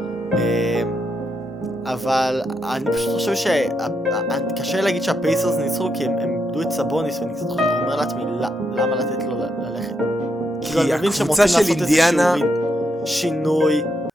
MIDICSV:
0, 0, Header, 1, 2, 480
1, 0, Start_track
1, 0, Key_signature, -5, "minor"
1, 0, Tempo, 842697
1, 178, Time_signature, 6, 3, 24, 8
1, 1618, Tempo, 797872
1, 3538, Tempo, 784314
1, 5458, Tempo, 808625
1, 8383, End_track
2, 0, Start_track
2, 0, Title_t, "Grand piano"
2, 0, Program_c, 0, 0
2, 0, Control_c, 0, 64, 127
2, 0, Note_on_c, 0, 34, 67
2, 0, Note_on_c, 0, 46, 74
2, 0, Note_on_c, 0, 56, 43
2, 0, Note_on_c, 0, 60, 52
2, 0, Note_on_c, 0, 68, 58
2, 0, Note_on_c, 0, 70, 99
2, 88, Note_off_c, 0, 60, 0
2, 164, Note_off_c, 0, 34, 0
2, 167, Note_off_c, 0, 46, 0
2, 179, Note_on_c, 0, 72, 78
2, 182, Note_off_c, 0, 70, 0
2, 184, Note_on_c, 0, 34, 55
2, 187, Note_on_c, 0, 46, 53
2, 189, Control_c, 0, 64, 0
2, 192, Note_off_c, 0, 68, 0
2, 302, Control_c, 0, 64, 127
2, 332, Note_off_c, 0, 56, 0
2, 427, Note_on_c, 0, 68, 45
2, 680, Note_on_c, 0, 60, 46
2, 809, Note_off_c, 0, 68, 0
2, 901, Note_off_c, 0, 72, 0
2, 918, Note_on_c, 0, 56, 43
2, 1054, Note_off_c, 0, 60, 0
2, 1156, Note_on_c, 0, 60, 44
2, 1293, Note_off_c, 0, 56, 0
2, 1398, Note_on_c, 0, 56, 37
2, 1531, Note_off_c, 0, 60, 0
2, 1597, Note_off_c, 0, 34, 0
2, 1598, Note_off_c, 0, 46, 0
2, 1626, Note_off_c, 0, 56, 0
2, 1627, Control_c, 0, 64, 0
2, 1631, Note_on_c, 0, 70, 73
2, 1636, Note_on_c, 0, 46, 53
2, 1722, Control_c, 0, 64, 127
2, 1745, Note_off_c, 0, 46, 0
2, 1753, Note_on_c, 0, 61, 44
2, 1754, Note_on_c, 0, 58, 38
2, 1856, Note_off_c, 0, 61, 0
2, 1857, Note_off_c, 0, 58, 0
2, 1877, Note_on_c, 0, 58, 39
2, 1993, Note_off_c, 0, 58, 0
2, 2001, Note_on_c, 0, 61, 43
2, 2002, Note_on_c, 0, 58, 35
2, 2101, Note_off_c, 0, 61, 0
2, 2102, Note_off_c, 0, 58, 0
2, 2121, Note_on_c, 0, 58, 38
2, 2126, Note_on_c, 0, 61, 42
2, 2221, Note_off_c, 0, 58, 0
2, 2224, Note_off_c, 0, 61, 0
2, 2234, Note_on_c, 0, 53, 35
2, 2347, Note_on_c, 0, 72, 79
2, 2350, Note_off_c, 0, 70, 0
2, 2480, Note_on_c, 0, 58, 36
2, 2484, Note_on_c, 0, 61, 41
2, 2580, Note_off_c, 0, 58, 0
2, 2583, Note_off_c, 0, 61, 0
2, 2594, Note_on_c, 0, 58, 40
2, 2613, Note_off_c, 0, 53, 0
2, 2718, Note_off_c, 0, 58, 0
2, 2727, Note_on_c, 0, 58, 36
2, 2727, Note_on_c, 0, 61, 42
2, 2823, Note_off_c, 0, 58, 0
2, 2824, Note_off_c, 0, 61, 0
2, 2843, Note_on_c, 0, 58, 36
2, 2853, Note_on_c, 0, 61, 41
2, 2941, Note_off_c, 0, 58, 0
2, 2947, Note_off_c, 0, 61, 0
2, 2963, Note_on_c, 0, 53, 39
2, 3063, Note_off_c, 0, 72, 0
2, 3071, Control_c, 0, 64, 0
2, 3075, Note_on_c, 0, 73, 71
2, 3079, Note_on_c, 0, 46, 53
2, 3143, Note_off_c, 0, 53, 0
2, 3184, Control_c, 0, 64, 127
2, 3186, Note_off_c, 0, 46, 0
2, 3189, Note_on_c, 0, 58, 40
2, 3189, Note_on_c, 0, 61, 44
2, 3292, Note_off_c, 0, 58, 0
2, 3292, Note_off_c, 0, 61, 0
2, 3311, Note_on_c, 0, 58, 42
2, 3419, Note_off_c, 0, 58, 0
2, 3428, Note_on_c, 0, 58, 40
2, 3429, Note_on_c, 0, 61, 44
2, 3530, Note_off_c, 0, 58, 0
2, 3531, Note_off_c, 0, 61, 0
2, 3552, Note_on_c, 0, 58, 41
2, 3557, Note_on_c, 0, 61, 46
2, 3654, Note_off_c, 0, 58, 0
2, 3656, Note_off_c, 0, 61, 0
2, 3662, Note_on_c, 0, 53, 41
2, 3912, Note_on_c, 0, 58, 42
2, 3912, Note_on_c, 0, 61, 45
2, 4011, Note_off_c, 0, 58, 0
2, 4012, Note_off_c, 0, 61, 0
2, 4020, Note_on_c, 0, 58, 45
2, 4041, Note_off_c, 0, 53, 0
2, 4133, Note_off_c, 0, 58, 0
2, 4142, Note_on_c, 0, 58, 43
2, 4146, Note_on_c, 0, 61, 48
2, 4245, Note_off_c, 0, 58, 0
2, 4247, Note_off_c, 0, 61, 0
2, 4260, Note_off_c, 0, 73, 0
2, 4262, Note_on_c, 0, 58, 42
2, 4270, Note_on_c, 0, 61, 45
2, 4365, Note_off_c, 0, 58, 0
2, 4369, Note_off_c, 0, 61, 0
2, 4381, Note_on_c, 0, 53, 47
2, 4488, Note_on_c, 0, 75, 97
2, 4496, Note_off_c, 0, 53, 0
2, 4498, Note_on_c, 0, 46, 59
2, 4502, Control_c, 0, 64, 0
2, 4592, Control_c, 0, 64, 127
2, 4612, Note_off_c, 0, 46, 0
2, 4626, Note_on_c, 0, 60, 46
2, 4628, Note_on_c, 0, 58, 45
2, 4729, Note_off_c, 0, 60, 0
2, 4730, Note_off_c, 0, 58, 0
2, 4748, Note_on_c, 0, 58, 47
2, 4864, Note_off_c, 0, 58, 0
2, 4873, Note_on_c, 0, 58, 44
2, 4875, Note_on_c, 0, 60, 48
2, 4974, Note_off_c, 0, 58, 0
2, 4975, Note_off_c, 0, 60, 0
2, 4984, Note_on_c, 0, 60, 49
2, 4986, Note_on_c, 0, 58, 46
2, 5089, Note_off_c, 0, 60, 0
2, 5090, Note_off_c, 0, 58, 0
2, 5107, Note_on_c, 0, 56, 45
2, 5214, Note_off_c, 0, 75, 0
2, 5216, Note_on_c, 0, 72, 88
2, 5351, Note_on_c, 0, 58, 40
2, 5352, Note_on_c, 0, 60, 43
2, 5454, Note_off_c, 0, 58, 0
2, 5454, Note_off_c, 0, 60, 0
2, 5468, Note_on_c, 0, 58, 43
2, 5486, Note_off_c, 0, 56, 0
2, 5580, Note_off_c, 0, 58, 0
2, 5589, Note_on_c, 0, 58, 41
2, 5589, Note_on_c, 0, 60, 42
2, 5690, Note_off_c, 0, 58, 0
2, 5690, Note_off_c, 0, 60, 0
2, 5701, Note_on_c, 0, 58, 38
2, 5704, Note_on_c, 0, 60, 40
2, 5806, Note_off_c, 0, 58, 0
2, 5808, Note_off_c, 0, 60, 0
2, 5825, Note_on_c, 0, 56, 39
2, 5935, Note_off_c, 0, 72, 0
2, 5947, Control_c, 0, 64, 0
2, 5947, Note_on_c, 0, 70, 67
2, 5950, Note_on_c, 0, 46, 51
2, 6013, Note_off_c, 0, 56, 0
2, 6053, Control_c, 0, 64, 127
2, 6060, Note_off_c, 0, 46, 0
2, 6070, Note_on_c, 0, 58, 35
2, 6077, Note_on_c, 0, 60, 40
2, 6173, Note_off_c, 0, 58, 0
2, 6176, Note_off_c, 0, 60, 0
2, 6192, Note_on_c, 0, 58, 36
2, 6307, Note_off_c, 0, 58, 0
2, 6316, Note_on_c, 0, 58, 33
2, 6321, Note_on_c, 0, 60, 37
2, 6417, Note_off_c, 0, 58, 0
2, 6420, Note_off_c, 0, 60, 0
2, 6440, Note_on_c, 0, 58, 34
2, 6440, Note_on_c, 0, 60, 39
2, 6539, Note_off_c, 0, 58, 0
2, 6539, Note_off_c, 0, 60, 0
2, 6557, Note_on_c, 0, 56, 32
2, 6785, Note_on_c, 0, 58, 31
2, 6787, Note_on_c, 0, 60, 34
2, 6890, Note_off_c, 0, 58, 0
2, 6891, Note_off_c, 0, 60, 0
2, 6909, Note_on_c, 0, 58, 33
2, 6932, Note_off_c, 0, 56, 0
2, 7015, Note_off_c, 0, 58, 0
2, 7024, Note_on_c, 0, 58, 33
2, 7026, Note_on_c, 0, 60, 34
2, 7130, Note_off_c, 0, 58, 0
2, 7132, Note_off_c, 0, 60, 0
2, 7140, Note_on_c, 0, 60, 35
2, 7142, Note_on_c, 0, 58, 29
2, 7146, Note_off_c, 0, 70, 0
2, 7249, Note_off_c, 0, 58, 0
2, 7249, Note_off_c, 0, 60, 0
2, 7262, Note_on_c, 0, 56, 33
2, 7381, Note_off_c, 0, 56, 0
2, 7383, Note_on_c, 0, 70, 67
2, 7386, Note_on_c, 0, 46, 46
2, 7391, Control_c, 0, 64, 0
2, 7481, Control_c, 0, 64, 127
2, 7499, Note_off_c, 0, 46, 0
2, 7509, Note_on_c, 0, 58, 34
2, 7512, Note_on_c, 0, 61, 39
2, 7610, Note_off_c, 0, 58, 0
2, 7614, Note_off_c, 0, 61, 0
2, 7619, Note_on_c, 0, 58, 36
2, 7735, Note_off_c, 0, 58, 0
2, 7744, Note_on_c, 0, 58, 34
2, 7750, Note_on_c, 0, 61, 36
2, 7850, Note_off_c, 0, 58, 0
2, 7854, Note_off_c, 0, 61, 0
2, 7864, Note_on_c, 0, 58, 36
2, 7871, Note_on_c, 0, 61, 39
2, 7971, Note_off_c, 0, 58, 0
2, 7974, Note_off_c, 0, 61, 0
2, 7987, Note_on_c, 0, 53, 38
2, 8090, Note_on_c, 0, 72, 78
2, 8102, Note_off_c, 0, 70, 0
2, 8233, Note_on_c, 0, 58, 36
2, 8233, Note_on_c, 0, 61, 40
2, 8335, Note_off_c, 0, 58, 0
2, 8335, Note_off_c, 0, 61, 0
2, 8356, Note_on_c, 0, 58, 40
2, 8367, Note_off_c, 0, 53, 0
2, 8383, Note_off_c, 0, 58, 0
2, 8383, Note_off_c, 0, 72, 0
2, 8383, End_track
0, 0, End_of_file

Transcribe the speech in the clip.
אמ, אבל אני פשוט חושב שקשה להגיד שהפייסרס ניצחו כי הם איבדו את סבוניס ואני קצת אומר לעצמי למה לתת לו ללכת. כאילו אני מבין שהם רוצים לעשות אינדיאנה... איזשהו שינוי